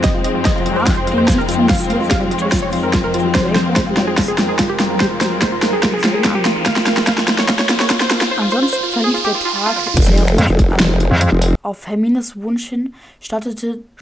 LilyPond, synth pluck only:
\new Staff \with { instrumentName = "Synth pluck" } { \time 4/4 \key f \minor \tempo 4 = 145 ees''16 f'16 ees''16 f'16 ees''16 f'16 f'16 c''16 f'16 c''16 f'16 c''16 f'16 bes'16 f'16 f'16 | f''16 f'16 f''16 f'16 f''16 f'16 f'16 des''16 f'16 des''16 f'16 bes'16 f'16 bes'16 f'16 f'16 | c''16 f'16 c''16 f'16 c''16 f'16 f'16 aes'16 f'16 aes'16 f'16 aes'16 f'16 g'16 f'16 f'16 | c''16 f'16 c''16 f'16 c''16 f'16 f'16 aes'16 f'16 aes'16 f'16 aes'16 f'16 g'16 f'16 f'16 |
f''16 f'16 f''16 f'16 f''16 f'16 f'16 des''16 f'16 des''16 f'16 des''16 f'16 c''16 f'16 f'16 | c''16 f'16 c''16 f'16 c''16 f'16 f'16 aes'16 f'16 g'16 f'16 f'16 f'16 f'16 f'16 f'16 | r1 | }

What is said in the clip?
Danach ging sie zum Slytherin-Tisch zu Draco und Blaze mit, dem, mit demselben Anliegen. Ansonsten verlief der Tag sehr ruhig und angenehm. Auf Hermines Wunsch hin stattete